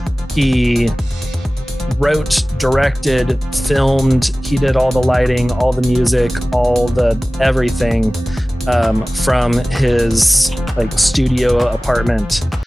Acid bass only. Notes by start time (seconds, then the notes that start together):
0.06 F#2
0.18 F3
0.30 D#2
0.41 F2
0.53 F2
0.64 F2
0.76 G#3
0.87 D#3
0.99 F2
1.11 F2
1.22 F3
1.34 F2
1.57 C3
1.68 F1
1.80 F3
1.91 F#2
2.03 F3
2.14 F2
2.26 C3
2.37 F2
2.49 F2
2.60 F3
2.72 F2
2.95 C3
3.07 F1
3.18 F3
3.30 F#2
3.41 F3
3.53 F2
3.64 C3
3.76 F2
3.87 F2
3.99 F3
4.11 F2
4.34 C3
4.45 F1
4.57 F3
4.68 F#2
4.80 F3
4.91 F2
5.03 C3
5.14 F2
5.26 F2
5.37 F3
5.49 F2
5.60 G#2
5.72 C3
5.84 F1
5.95 F3
6.07 F#2
6.18 F3
6.30 F2
6.41 C3
6.53 F2
6.64 F2
6.76 F3
6.87 F2
6.99 G#2
7.11 C3
7.33 F3
7.45 F#2
7.57 F3
7.68 D#2
7.80 F3
7.91 F2
8.03 F2
8.14 F2
8.26 F2
8.37 F2
8.49 F2
8.60 F3
8.72 F2
8.95 C3
9.07 F1
9.18 F3
9.30 F#2
9.41 F3
9.53 F2
9.64 C3
9.76 F2
9.88 F2
9.99 F3
10.11 F2
10.22 G#2
10.34 C3
10.45 F1
10.57 F3
10.68 F#2
10.80 F3
10.91 F2
11.03 C3
11.14 F2
11.26 F2
11.37 F3
11.49 F2
11.72 C3
11.83 F1
11.95 F3
12.06 F#2
12.18 F3
12.30 F2
12.41 C3
12.53 F2